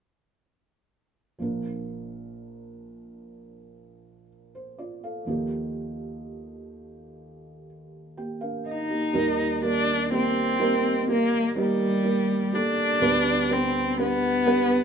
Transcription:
1.39 A#1 A#2 F3 A#3 D4 A#4
4.55 C5
4.78 F4 D5
5.04 A4 F5
5.25 D#2 F3 A#3 D#4 G4
8.17 A#3 G4 G5
8.41 D4 A#4 F5
8.66 D#4 D#5
8.90 A#3 G4
9.13 D#2 D#3 G3 A#3 D#4 A#4
9.62 G3 A#3 D4 G4 A#4
10.11 G3 A#3 C4 D#4 A#4
10.59 G3 A#3 D#4 A#4
11.08 G3 A#3 D#4 A#4
11.56 G3 A#3 D#4 A#4
12.04 G3 A#3 D#4 A#4
12.52 G3 A#3 D4 G4 A4
13.00 D2 G3 B3 D4 B4
13.49 G3 C4 D4 B4
13.98 G3 B3 D4 B4
14.45 G3 B3 D4 B4

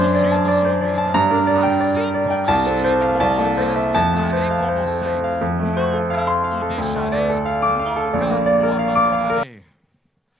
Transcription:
Already playing: F#2 D4 C5 C6
0.15 D5
0.32 A5
0.48 D5
0.65 C5
0.81 D5
0.98 A5
1.14 G2 A#5
1.31 D4 A#4
1.47 D5
1.63 G5
1.80 D5
1.97 A#4
2.14 D5
2.30 G5
2.48 C2 A5
2.66 C4 A4
2.84 C5
3.02 F5
3.20 C2 A5
3.38 A#3 A4
3.57 C5
3.76 E5
3.94 F2 A5
4.13 A3 A4
4.32 C5
4.51 F5
4.68 C5
4.87 A4
5.05 C5
5.24 F5
5.41 F2
5.59 A3
5.77 C5
5.93 A4
6.10 F5
6.27 C6
6.44 F5
6.62 A4
6.78 D2
6.95 A3
7.12 D5
7.29 A4
7.46 F5
7.62 D6
7.79 F5
7.96 A4
8.13 A#1
8.30 A#3
8.46 D5
8.63 A#4
8.79 F5
8.95 D6
9.12 F5
9.30 A#4

